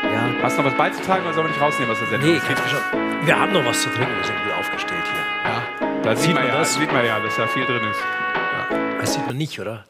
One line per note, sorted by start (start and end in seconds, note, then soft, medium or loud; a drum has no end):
0.00 0.36 D#3 medium
0.00 0.36 G#3 medium
0.00 0.43 G#4 loud
0.00 ride medium
0.04 0.36 C#4 medium
0.04 0.36 D#4 medium
0.26 snare medium
0.38 2.88 E3 medium
0.38 2.89 A3 medium
0.38 2.89 C#4 medium
0.38 kick loud
0.38 ride medium
0.42 2.90 E4 medium
0.42 0.87 A4 loud
0.76 ride medium
0.98 snare soft
1.12 1.45 A1 medium
1.12 2.23 C#5 loud
1.12 snare loud
1.12 ride medium
1.12 darbuka tek medium
1.48 2.38 A1 medium
1.48 ride medium
1.84 kick medium
1.84 ride medium
2.20 2.93 F#4 loud
2.20 ride medium
2.42 2.55 C#2 medium
2.56 snare loud
2.56 ride medium
2.56 darbuka tek medium
2.92 3.11 A1 medium
2.92 3.25 E3 medium
2.92 3.25 A3 medium
2.92 3.25 C#4 medium
2.92 3.26 E4 medium
2.92 3.32 E4 medium
2.92 ride medium
3.13 ride soft
3.27 3.47 C#2 medium
3.27 5.77 D#3 medium
3.27 5.78 G#3 medium
3.27 5.79 C#4 medium
3.27 4.06 D#4 loud
3.27 5.79 D#4 medium
3.27 kick loud
3.27 ride medium
3.51 snare soft
3.65 ride medium
4.01 4.34 D#2 medium
4.01 4.75 G#4 loud
4.01 snare loud
4.01 ride medium
4.01 darbuka tek medium
4.24 snare soft
4.37 5.79 C#2 medium
4.37 ride medium
4.73 5.90 G#4 loud
4.73 kick medium
4.73 ride medium
5.09 ride medium
5.45 snare loud
5.45 ride medium
5.45 darbuka tek medium
5.66 ride soft
5.81 6.14 D#3 medium
5.81 6.14 G#3 medium
5.81 6.14 C#4 medium
5.81 6.14 D#4 medium
5.81 ride medium
6.04 snare medium
6.16 8.66 E3 medium
6.16 8.67 A3 medium
6.16 8.67 C#4 medium
6.16 8.68 E4 medium
6.16 kick loud
6.16 ride medium
6.20 6.81 A4 loud
6.53 ride medium
6.76 snare soft
6.86 6.94 D#5 medium
6.86 ride medium
6.86 darbuka tek medium
6.91 7.23 A1 medium
6.91 8.02 C#5 loud
6.91 snare loud
7.26 8.16 A1 medium
7.26 ride medium
7.62 kick loud
7.62 ride medium
7.99 8.72 F#4 medium
7.99 ride medium
8.20 8.33 C#2 medium
8.35 snare loud
8.35 ride medium
8.35 darbuka tek medium
8.70 8.90 A1 medium
8.70 9.03 E3 medium
8.70 9.03 A3 medium
8.70 9.03 C#4 medium
8.70 9.04 E4 medium
8.70 9.06 E4 medium
8.70 ride medium
8.91 ride soft
9.05 9.25 C#2 medium
9.05 9.30 D#3 medium
9.05 9.30 G#3 medium
9.05 9.30 C#4 medium
9.05 kick loud
9.05 ride medium
9.09 9.30 D#4 medium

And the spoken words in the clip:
Ja. Hast du noch was beizutragen oder sollen wir dich rausnehmen aus der Sendung? Nee, Es kannst mich schon. Wir haben noch was zu trinken. Wir sind gut aufgestellt hier. Ja. Da sieht, Sieht man, man ja, das? sieht man ja, dass da viel drin ist. ja. Das sieht man nicht, oder?